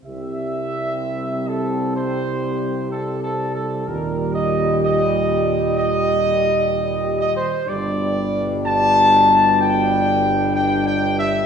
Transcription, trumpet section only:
\new Staff \with { instrumentName = "Trumpet section" } { \time 4/4 \key c \major \tempo 4 = 63 e''4. a'8 c''4 \tuplet 3/2 { a'8 a'8 a'8 } | bes'8 ees''8 ees''4 ees''4~ \tuplet 3/2 { ees''8. ees''16 c''8 } | d''4 a''4 g''4 \tuplet 3/2 { g''8 g''8 e''8 } | }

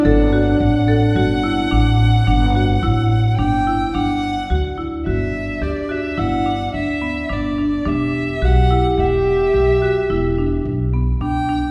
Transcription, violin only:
\new Staff \with { instrumentName = "Violin" } { \time 7/4 \key g \major \tempo 4 = 107 fis''1. g''4 | fis''4. r8 e''4 d''8 e''8 fis''4 e''4 d''4 | e''4 fis''4 e''2. r4 g''4 | }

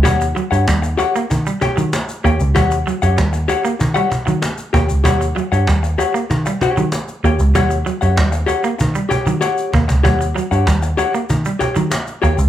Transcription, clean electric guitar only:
\new Staff \with { instrumentName = "Clean electric guitar" } { \clef bass \time 4/4 \key ees \mixolydian \tempo 4 = 96 g16 r16 fis16 r16 g16 r8 bes16 r16 g16 r16 fis16 r8 bes16 r16 | g16 r16 fis16 r16 g16 r8 bes16 r16 g16 r16 fis16 r8 bes16 r16 | g16 r16 fis16 r16 g16 r8 bes16 r16 g16 r16 fis16 r8 bes16 r16 | g16 r16 fis16 r16 g16 r8 bes16 r16 g16 r16 fis16 r8 bes16 r16 |
g16 r16 fis16 r16 g16 r8 bes16 r16 g16 r16 fis16 r8 bes16 r16 | }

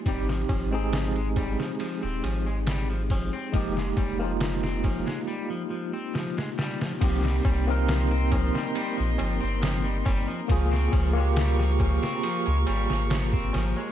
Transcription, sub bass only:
\new Staff \with { instrumentName = "Sub bass" } { \clef bass \time 4/4 \key c \phrygian \tempo 4 = 69 aes,,8 aes,,4~ aes,,16 r8 ees,,16 aes,,4~ aes,,16 r16 | f,,8 f,,4~ f,,16 r2 r16 | c,8 c,4~ c,16 r8 bes,,16 g,,16 g,,8. g,,16 r16 | des,8 des,4~ des,16 r8 des,16 aes,,16 aes,,8. aes,,16 r16 | }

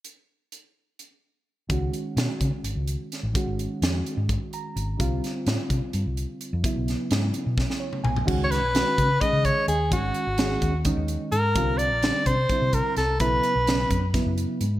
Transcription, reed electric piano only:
<<
  \new Staff \with { instrumentName = "Reed electric piano" } { \time 7/8 \key cis \minor \tempo 4 = 128 r2. r8 | r2. r8 | r2 r8 ais''4 | r2. r8 |
r2 r8 cis''8 gis''8 | r2. r8 | r2. r8 | r2. r8 |
r2. r8 | }
  \new Staff \with { instrumentName = "Reed electric piano" } { \time 7/8 \key cis \minor r2. r8 | <dis gis cis' fis'>2.~ <dis gis cis' fis'>8 | <dis gis cis' fis'>2.~ <dis gis cis' fis'>8 | <d g c' f'>2.~ <d g c' f'>8 |
<cis fis b e'>2.~ <cis fis b e'>8 | <dis gis cis' fis'>8 r8 <dis gis cis' fis'>8 r8 <dis gis cis' gis'>4 r8 | <dis gis cis' fis'>8 r8 <dis gis cis' gis'>8 r8 <dis gis cis' dis'>4 r8 | <d g c' f'>8 r8 <d g c' d'>8 r8 <d g c' e'>4 r8 |
<cis fis b e'>8 r8 <cis fis b cis'>8 r8 <cis fis b e'>4 r8 | }
>>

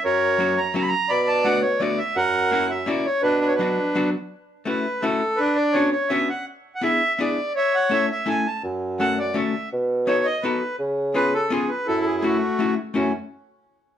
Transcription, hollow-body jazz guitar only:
\new Staff \with { instrumentName = "Hollow-body jazz guitar" } { \time 3/4 \key b \minor \tempo 4 = 168 r4 <fis ais cis' fis'>8 r8 <fis ais cis' fis'>8 r8 | r4 <a b d' fis'>8 r8 <a b d' fis'>8 r8 | r4 <ais cis' e' fis'>8 r8 <ais cis' e' fis'>8 r8 | r4 <fis b d' fis'>8 r8 <fis b d' fis'>8 r8 |
\key fis \minor r4 <a cis' e' fis'>8 r8 <a cis' e' fis'>8 r8 | r4 <b cis' d' fis'>8 r8 <b cis' d' fis'>8 r8 | r4 <b d' e' gis'>8 r8 <b d' e' gis'>8 r8 | r4 <a cis' e' a'>8 r8 <a cis' e' a'>8 r8 |
r4 <a cis' fis' a'>8 r8 <a cis' fis' a'>8 r8 | r4 <b dis' fis' a'>8 r8 <b dis' fis' a'>8 r8 | r4 <b cis' eis' gis'>8 r8 <b cis' eis' gis'>8 r8 | r4 <a cis' e' fis'>8 r8 <a cis' e' fis'>8 r8 |
<a cis' e' fis'>8 r2 r8 | }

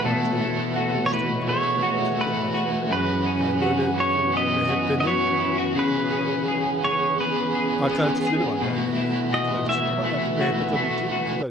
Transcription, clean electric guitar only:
\new Staff \with { instrumentName = "Clean electric guitar" } { \time 4/4 \key b \mixolydian \tempo 4 = 84 <b, a e' fis'>8 e'8 fis'8 e'8 a8 fis'8 a8 fis'8 | fis,8 cis'8 fis'8 cis'8 b8 fis'8 b8 e'16 fis'16 | cis8 cis'8 gis'8 cis'8 b8 gis'8 b8 gis'8 | b,8 e'8 fis'8 e'8 a8 fis'8 a8 fis'8 | }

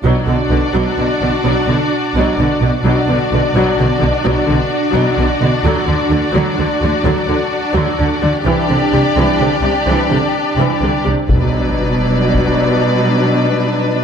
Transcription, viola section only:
\new Staff \with { instrumentName = "Viola section" } { \clef bass \time 12/8 \key b \minor \tempo 4. = 85 << { d'1. | d'1.~ | d'1. | d'1~ d'4. r8 |
d'1. | } \\ { fis8 d8 d8 fis8 d8 d8 fis8 d8 r8 fis8 d8 d8 | fis8 d8 d8 fis8 d8 d8 fis8 d8 r8 fis8 d8 d8 | fis8 d8 d8 fis8 d8 d8 fis8 d8 r8 fis8 d8 d8 | e8 d8 c8 e8 d8 c8 e8 d8 r8 e8 d8 c8 |
fis1. | } >> }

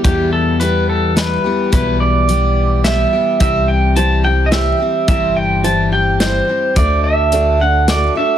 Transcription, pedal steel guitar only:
\new Staff \with { instrumentName = "Pedal steel guitar" } { \time 3/4 \key e \minor \tempo 4 = 107 g'8 a'8 b'8 a'8 b'4 | b'8 d''4. e''4 | e''8 g''8 a''8 g''16. dis''32 e''4 | e''8 g''8 a''8 g''8 c''4 |
d''8 e''4 fis''8 d''8 e''8 | }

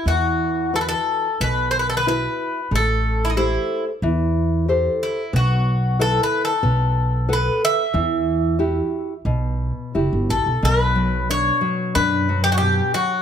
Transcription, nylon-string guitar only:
\new Staff \with { instrumentName = "Nylon-string guitar" } { \time 4/4 \key e \minor \tempo 4 = 92 e4 <e' fis' b'>4 b,4 <e' fis' b'>4 | a4 <g' a' c''>4 e4 <g' a' c''>4 | b4 <e' a' b'>4 b4 <a' b' fis''>4 | e4 <e' fis' g'>4 b,4 <e' fis' g'>4 |
\key b \minor b,8 fis8 d'8 fis8 d'8 fis8 b,8 fis8 | }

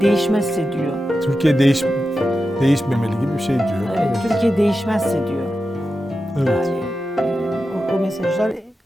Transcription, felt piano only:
\new Staff \with { instrumentName = "Felt piano" } { \time 3/4 \key g \dorian \tempo 4 = 84 << { c''4. bes'8 c''8 c''8 | d''2 e''8 f''8 | e''4 d''4. r8 | c''4 e''4 d''8 c''8 | } \\ { <f' g'>4. r4. | <f' bes'>2 r4 | bes'4 <f' bes'>4. r8 | <f' g'>4 <g' c''>4. r8 | } >> }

